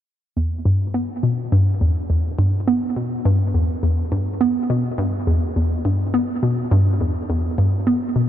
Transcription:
0.37 E2
0.65 G2
0.94 B3
1.23 B2
1.52 G2
1.81 E2
2.10 E2
2.39 G2
2.68 B3
2.96 B2
3.25 G2
3.54 E2
3.83 E2
4.12 G2
4.41 B3
4.70 B2
4.98 G2
5.27 E2
5.56 E2
5.85 G2
6.14 B3
6.43 B2
6.71 G2
7.01 E2
7.30 E2
7.58 G2
7.87 B3
8.16 B2

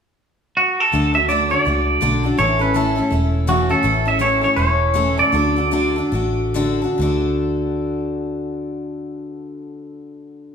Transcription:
0.57 F#4
0.80 A4
0.92 D2 D3 A3 D4 F#4 A4
1.14 D4 F#4 A4 E5
1.29 D3 A3 D4 F#4 A4 D5
1.50 D4 F#4 A4 D5
1.65 C#2 A3 D4 F#4 A4
2.01 B1 D3 A3 D4 F#4 A4
2.23 D4 F#4 A4
2.38 A1 A2 E3 A3 C#4 E4 A4 C#5
2.59 A3 C#4 E4 A4 B4
2.74 A2 E3 A3 C#4 E4 A4
2.96 A3 C#4 E4 A4
3.10 E1 A3 C#4 E4 A4
3.47 A2 E3 A3 C#4 E4 F#4 A4
3.69 A3 C#4 E4 A4
3.83 A1 A2 E3 A3 C#4 E4 A4
4.05 A3 C#4 E4 A4 E5
4.19 A2 E3 A3 C#4 E4 A4 C#5
4.41 A3 C#4 E4 A4 C#5
4.56 E1 A3 C#4 E4 A4 C#5
4.94 A2 E3 A3 C#4 E4 A4
5.17 A3 C#4 E4 A4 D5
5.32 D2 D3 A3 D4 F#4 A4
5.56 D4 F#4 A4
5.71 D3 A3 D4 F#4 A4
5.96 D4 F#4 A4
6.12 A1 A3 D4 F#4 A4
6.54 D3 A3 D4 F#4 A4
6.82 D4 F#4 A4
6.98 D2 D3 A3 D4
7.02 F#4 A4

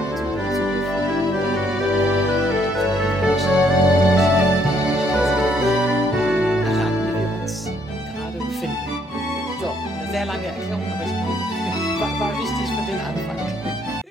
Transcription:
Already playing: D2 A3 C5 D5 C6
0.00 C4 F#4 D5 F#5
0.12 A3 D4 E4 C5 A5
0.25 C4 F#4 D5 F#5
0.36 G1 G2 G3 D4 B4 D5 G5 B5
0.49 B3 G4 D5 B5
0.60 G3 D4 B4 G5
0.72 B3 G4 D5 B5
0.84 G3 D4 B4 E5 G5
0.96 B3 G4 D5 B5
1.07 G3 D4 E4 B4 G5
1.20 B3 G4 D5 B5
1.31 F#3 G3 D4 G4 B4 G5
1.35 D5
1.43 B3 G4 D5 B5
1.55 G3 D4 F#4 B4 G5
1.68 B3 G4 D5 B5
1.79 G1 G2 E3 B3 E4 G4 D5 G5 B5
2.27 B4 E5
2.51 A4
2.75 G1 G2 E3 A3 E4 B4 C#5 E5 A5
2.97 A4
3.22 F#1 F#2 F#3 A3 D4 A4 D5 F#5 A5
3.45 C#5
3.68 F#3 A3 D4 D5 F#5 A5
4.16 E5 A5
4.40 D5
4.64 D2 D3 F#3 A3 D4 D5 F#5 A5
5.13 C#2 C#3 B4 B5
5.36 A4
5.61 B1 B2 G3 B3 D4 G4 D5 G5 B5
5.87 D4
6.11 A1 A2 A3 D4 E4 F#4 D5 A5
6.62 A3 D4 E4 D5 E5 A5
6.89 D5
7.13 A1 A2 A3 C#4 E4 C#5 E5 A5
7.40 B4
7.64 D2 F#3 A3 A4 D5 F#5
7.89 G3 A3 A4 E5 G5
8.14 D2 A3 A4 F#5 A5
8.39 A3 B3 A4 G5 B5
8.62 D2 A3 A4 F#5 A5
8.87 A3 D4 A4 B5 D6
9.11 E2 A3 C#4 G4 A5 C#6
9.36 A3 G4
9.48 B3 G5 B5
9.59 E2 A3 G4 E5 A5
9.83 G3 A3 G4 E5 G5
10.07 E2 A3 G4
10.31 E3 A3 G4 C#5 E5
10.55 F#2 F#3 A3 F#4 D5 F#5
10.79 G3 A3 F#4 E5 G5
11.02 F#2 A3 F#4 F#5 A5
11.26 A3 B3 F#4 G5 B5
11.50 F#2 A3 F#4 F#5 A5
11.72 A3 E4 F#4 C#6 E6
11.97 D2 A3 D4 F#4 A5 D6
12.20 A3 F#4
12.32 C#4 A5 C#6
12.43 D2 A3 B3 F#4 G5 B5
12.67 A3 F#4 F#5 A5
12.91 D2 G3 A3 F#4 E5 G5
13.15 E3 A3 F#4 C#5 E5
13.38 A1 F#3 C4 D4 D5 F#5
13.63 G3 C4 D4 D#5 G5
13.85 A1 A3 C4 D4 F#5 A5

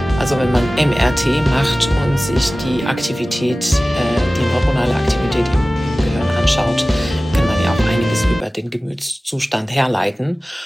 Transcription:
Already playing: F3 A3 D4 G4
0.09 G1 G2 D3 F3 A#3 D4, kick, closed hi-hat
0.32 F3 A#3 D4
0.44 G1
0.54 G2 D3 F3 A#3 D4 F4, kick, snare, closed hi-hat
0.76 C2 F3 A#3 D4 A#4
1.00 D2 G2 D3 F3 A#3 D4, kick, closed hi-hat
1.23 A#1 F3 A#3 D4
1.45 C2 D3 F3 A#3 D4, kick, snare, closed hi-hat
1.68 A#1 F3 A#3 D4
1.91 G1 G2 D3 F3 A#3 D4, kick, closed hi-hat
2.13 G1 F3 A#3 D4
2.35 D3 F3 A#3 D4, kick, snare, closed hi-hat
2.58 F3 A#3 D4
2.80 G2 D3 F3 A#3 D4
3.03 F3 A#3 D4
3.26 D3 F3 A#3 D4
3.49 F3 A#3 D4
3.72 D2 D3 D5, kick, crash
3.94 D2 D4, open hi-hat
4.17 F2 C4 C5, kick, snare, closed hi-hat
4.40 F2 A4 C5, open hi-hat
4.62 D3 C4, kick, closed hi-hat
4.85 D2 D4 G4, open hi-hat
5.08 C4, kick, snare, closed hi-hat
5.30 C2 F4 A4, open hi-hat
5.53 D2 D3 A4, kick, closed hi-hat
5.76 C4, open hi-hat
5.87 D4
5.98 D2 C4, kick, snare, closed hi-hat
6.20 F2 A4 D5, open hi-hat
6.43 D3 C4, kick, closed hi-hat
6.66 C3 D4, open hi-hat
6.89 D2 C4, kick, snare, closed hi-hat
7.11 D#2 A4, open hi-hat
7.33 F2 C3 D#3 A3 D#4 D5, kick, closed hi-hat
7.55 F2 D#3 G3 A3 D#4, open hi-hat
7.67 A3
7.78 F2 A2 C3 D#3 A3 D#4 C5, kick, snare, closed hi-hat
8.00 A2 D#3 A3 D#4 C5, open hi-hat
8.22 C3 D#3 F3 A3 D#4, kick, closed hi-hat

